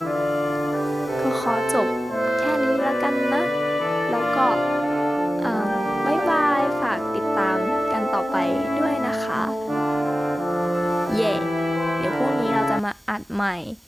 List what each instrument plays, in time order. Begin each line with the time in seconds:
0.05 bass trombone D3, trumpet F4, cornet D5
0.73 trumpet G4, cornet B4
1.07 bass trombone C3, trumpet A4
1.41 bass trombone C3, trumpet A4, cornet C5
1.76 bass trombone B2
2.10 bass trombone A2, trumpet C5, cornet E5
2.44 bass trombone A2
2.78 bass trombone B2, trumpet B4, cornet D5
3.12 cornet D5
3.46 bass trombone D3
3.80 bass trombone E3, trumpet A4
4.14 bass trombone A#2, trombone D4, trumpet F4, cornet D5
4.48 bass trombone C3
4.82 bass trombone D3, trumpet A4, cornet F5
5.16 bass trombone F3
5.51 bass trombone G3, trombone A#3, trumpet G4, cornet G5
5.85 bass trombone D3
6.19 bass trombone A#2, trombone D4, cornet D5
6.54 bass trombone C3, trumpet F4
6.89 bass trombone A2, trombone E4, trumpet A4, cornet E5
7.24 trombone D4
7.59 trombone D4
7.94 trombone C4
8.29 bass trombone A2, trombone C#4, trumpet E4, cornet E5
8.64 trombone C#4
8.99 trombone A3
9.34 trombone A3
9.68 bass trombone D3, trumpet D4, cornet F4
10.04 trumpet C4
10.38 bass trombone F3, trumpet D4, cornet A4
10.73 cornet A4
11.06 bass trombone E3, trumpet E4, cornet G4
11.75 cornet C5
12.09 bass trombone D3, cornet A#4
12.43 bass trombone C#3, trumpet E4, cornet A4